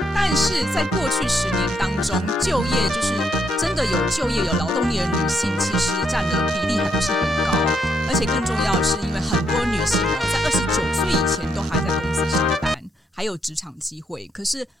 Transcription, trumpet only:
0.01 0.15 G4 medium
0.17 0.47 G4 medium
0.46 0.64 A#4 medium
0.62 0.91 C5 medium
0.92 1.24 A#4 medium
1.23 1.54 D5 loud
1.52 1.67 C5 medium
1.68 1.96 A#4 medium
2.44 2.50 A#4 medium
2.59 2.86 C5 medium
2.90 3.17 D5 loud
3.19 3.46 D#5 loud
3.50 3.56 A#4 medium
3.65 3.71 D5 medium
3.80 4.25 C5 medium
4.23 4.53 A#4 medium
4.83 4.90 G4 medium
4.97 5.25 G4 medium
5.28 5.60 A#4 medium
5.58 5.72 C5 medium
5.73 6.06 A#4 medium
6.04 6.91 D#5 medium
6.92 7.08 D#5 medium
7.07 7.65 D5 loud
7.66 8.09 C5 loud
8.27 8.41 A#4 medium
8.42 8.98 G4 medium
9.33 9.40 G4 medium
9.47 9.90 G#4 medium
9.91 10.06 A#4 loud
10.04 10.19 C5 loud
10.20 10.63 A#4 loud
10.67 11.24 A#4 loud
11.74 11.90 G4 medium
11.88 12.49 A#4 loud
12.50 12.57 D5 loud
12.65 12.74 D#5 loud

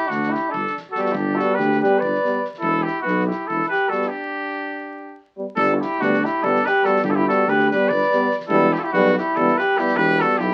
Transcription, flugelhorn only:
0.07 0.31 D4 medium
0.29 0.51 E4 medium
0.49 0.74 D4 medium
0.91 1.03 F#4 medium
1.03 1.14 F#4 medium
1.12 1.37 D4 medium
1.36 1.58 F#4 medium
1.56 1.79 G4 medium
1.79 2.00 G4 medium
1.98 2.46 B4 medium
2.59 2.83 E4 medium
2.83 3.03 E4 medium
3.03 3.26 B3 medium
3.27 3.47 E4 medium
3.47 3.70 E4 medium
3.70 3.91 G4 medium
3.90 4.08 F#4 medium
4.07 5.18 D4 medium
5.57 5.76 D4 medium
5.74 5.83 F#4 medium
5.81 6.03 E4 medium
6.01 6.26 D4 medium
6.25 6.45 E4 medium
6.44 6.69 D4 medium
6.68 6.87 G4 medium
6.86 7.03 F#4 medium
7.04 7.12 D4 medium
7.10 7.17 F#4 medium
7.16 7.26 E4 medium
7.27 7.50 F#4 medium
7.48 7.71 G4 medium
7.72 7.90 G4 medium
7.89 8.35 B4 medium
8.48 8.74 E4 medium
8.74 8.81 E4 medium
8.79 8.85 F#4 medium
8.84 8.93 E4 medium
8.93 9.16 B3 medium
9.18 9.39 E4 medium
9.39 9.61 E4 medium
9.59 9.80 G4 medium
9.79 9.99 E4 medium
9.97 10.22 G4 medium
10.20 10.42 F#4 medium
10.40 10.53 E4 medium

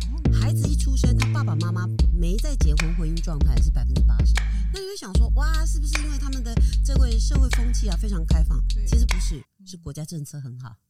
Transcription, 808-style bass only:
0.00 0.21 A1 loud
0.26 0.63 A2 loud
0.65 1.02 A1 loud
1.04 1.95 A2 loud
1.99 2.59 E1 loud
2.61 3.37 E1 medium
3.41 3.82 E1 loud
3.80 3.96 B1 loud
3.97 4.72 G#1 loud
5.15 6.52 G1 loud
6.57 6.94 G1 loud
6.96 7.34 G1 loud
7.35 8.27 G1 loud
8.31 8.91 F1 loud
8.93 9.31 F1 loud

